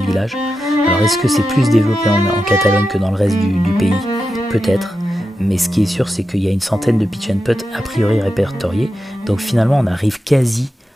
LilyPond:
\new Staff \with { instrumentName = "Cello" } { \time 3/4 \key f \major \tempo 4 = 110 bes8 c'8 d'8 e'8 f'16 d'16 c'8 | d'8 e'8 f'8 g'8 r4 | a8 f16 g16 a16 c'16 bes16 c'16 bes8 a16 g16 | f8 a,16 g,16 f,4 r4 |
\key a \phrygian d8 f16 g16 a8 bes8 c'16 e'16 d'16 bes16 | cis16 bes16 a8 g8 a8 g8 f8 | }